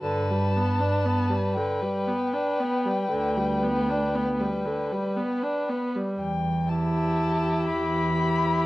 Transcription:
0.01 cello G2, viola D3, violin B4 A5
0.31 viola G3
0.56 viola B3
0.80 viola D4
1.05 viola B3
1.29 viola G3
1.55 viola D3, violin G5
1.82 viola G3
2.07 viola B3
2.33 viola D4
2.60 viola B3
2.85 viola G3
3.11 cello D2, viola D3
3.37 viola G3
3.63 viola B3
3.90 viola D4
4.15 viola B3
4.40 viola G3
4.66 viola D3
4.92 viola G3
5.17 viola B3
5.43 viola D4
5.69 viola B3
5.95 viola G3
6.20 cello E2, violin G5
6.69 viola E4, violin G4 A5
7.68 cello E2, violin B5
8.18 viola E4, violin G4

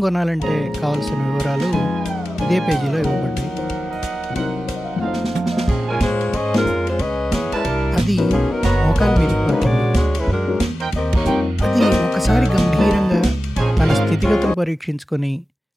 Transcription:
0.39 grand piano A#2 F3 G#3 C#4, trumpet section G#4 A#5, kick, ride
0.44 grand piano C5
0.74 kick, hi-hat pedal, ride
0.94 grand piano G#3 A#3 D#4 C#5, ride
1.07 kick, ride
1.40 kick, hi-hat pedal, ride
1.60 snare, ride
1.72 grand piano F2 F3 G#3 D#4 B4, trumpet section F4 B4 D#5 G#5, kick, ride
2.05 kick, hi-hat pedal, ride
2.25 ride
2.37 grand piano A#2 F3 G#3 D4, trumpet section F4 A#4 D5 G#5, kick, ride
2.42 grand piano C5
2.71 kick, hi-hat pedal, ride
3.00 grand piano D#2 D#3
3.04 grand piano F#3, trumpet section D#4 A#4 F#5, kick, ride
3.08 grand piano F3 C#5
3.37 kick, hi-hat pedal, ride
3.55 grand piano D#3 D#4 C5, ride
3.69 kick, ride
3.90 trumpet section A#4 D#5
4.03 kick, hi-hat pedal, ride
4.23 ride
4.30 grand piano C2 C3
4.35 grand piano F#3 D#4, trumpet section D#4 A#4 C5 F#5, kick, ride
4.41 grand piano A#4
4.68 grand piano C5, kick, hi-hat pedal, ride
4.76 grand piano D#5
4.85 grand piano F5
4.93 grand piano F2 F#5
4.99 grand piano F3 A3, trumpet section D#4 A4 C5 F5
5.04 grand piano D#4 C5
5.13 snare
5.24 snare
5.34 grand piano F5, trumpet section A5, hi-hat pedal, high tom
5.45 trumpet section C6, snare
5.52 grand piano D#5
5.56 trumpet section D#6, snare
5.68 upright bass A#2, saxophone section F3 C4 C#4 G#4, kick, crash
5.87 saxophone section G#3 C#4 F4 A#4, trumpet section D#4 C5 C#5 G#5
6.00 upright bass A2, saxophone section G#3 F4 C5 C#5, kick, snare, hi-hat pedal, ride
6.21 ride
6.33 upright bass G#2, saxophone section C#4 G#4 C5 D#5, kick, ride
6.54 grand piano G#3 C#4 D#4 F4 C5, saxophone section G#3 C#4 F4 A#4, snare, ride
6.65 upright bass F2, hi-hat pedal
6.87 saxophone section G#3 C#4 F4 C5, ride
6.99 upright bass C#2, saxophone section C#4 G#4 B4 D#5, kick, ride
7.32 upright bass E2, saxophone section B3 E4 G#4 C#5, kick, snare, hi-hat pedal, ride
7.52 saxophone section G#3 C#4 E4 B4, trumpet section E4 A#4 D5 A5, muted upright bass stroke, ride
7.65 upright bass C2, saxophone section G3 D4 E4 A#4, kick, ride
7.97 upright bass A1, kick, snare, hi-hat pedal, ride
8.17 grand piano B3 C#4 D#4 F#4 A#4, ride
8.30 upright bass B1, saxophone section F3 A#3 C#4 G#4, kick, ride
8.50 saxophone section F#3 B3 D#4 A#4, muted upright bass stroke
8.63 upright bass F#1, trumpet section B3 F#4 D#5 A#5, saxophone section B3 F#4 A#4 C#5, kick, snare, hi-hat pedal, ride
8.96 upright bass B1, saxophone section B3 F#4 A#4 D#5, kick, ride
9.05 upright bass A#1
9.16 upright bass F#1, saxophone section F#3 B3 D#4 A#4, kick, crash
9.28 upright bass G#1, hi-hat pedal
9.48 saxophone section F#3 A#3 D#4 B4, grand piano G#3 C#4 D4 F#4 A#4, muted upright bass stroke, ride
9.61 upright bass A#1, saxophone section G#3 F#4 C#5 D5, kick, ride
9.94 upright bass D2, saxophone section G#3 D4 F#4 C#5, kick, snare, hi-hat pedal, ride
10.15 saxophone section G#3 C#4 E4 B4, ride
10.27 upright bass F#2, saxophone section G#3 D4 F#4 A#4, kick
10.47 grand piano G#3 C#4 D4 F#4 A#4
10.60 upright bass E2, kick, snare, hi-hat pedal, ride
10.80 trumpet section D#4 A#4 C5 G5, ride
10.92 upright bass D#2, saxophone section C4 G4 A#4 D#5, kick, ride
11.13 saxophone section A#3 D#4 G4 C#5, kick, crash
11.25 upright bass F2, grand piano G3 C4 D#4 F4 A#4, trumpet section D#4 A#4 C5 G5, hi-hat pedal
11.58 upright bass G2, saxophone section C4 G4 A#4 D#5, kick, ride
11.79 grand piano G3 C4 D#4 F4 C5, saxophone section C4 G4 A#4 D#5, trumpet section D#4 A#4 C5 D#5
11.92 upright bass D#2, kick, snare, hi-hat pedal, ride
12.12 ride
12.24 upright bass B1, saxophone section D#4 A4 C#5 F#5, kick, ride
12.45 saxophone section C#4 F#4 A4 D#5, ride
12.58 upright bass C#2, kick, snare, hi-hat pedal, ride
12.77 grand piano A3 C#4 D#4 F#4 B4, trumpet section D#4 B4 C#5 A5
12.91 upright bass D#2, kick, ride
13.10 grand piano A3 C#4 D#4 F#4 B4, muted upright bass stroke
13.23 upright bass C#2, kick, snare, hi-hat pedal, ride
13.44 ride
13.56 upright bass A#1, saxophone section F3 C4 C#4 G#4, trumpet section D#4 C5 C#5 G#5, kick, ride
13.77 saxophone section G#3 C#4 F4 A#4, kick, crash
13.89 upright bass G#1, grand piano G#3 C#4 D#4 F4 C5, trumpet section D#4 C5 C#5 F5, hi-hat pedal
14.22 upright bass C#2, saxophone section G#3 C4 F4 C#5, kick, ride
14.42 grand piano G#3 C#4 D#4 F4 C5, saxophone section C#4 G#4 C5 D#5, ride

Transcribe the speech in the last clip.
కొనాలంటే కావలసిన వివరాలు ఇదే పేజీలో ఇవ్వబడ్డాయి. అది మోకాల మీదికి పాకింది. అది ఒకసారి గంభీరంగా తన స్థితిగతులు పరీక్షించుకొని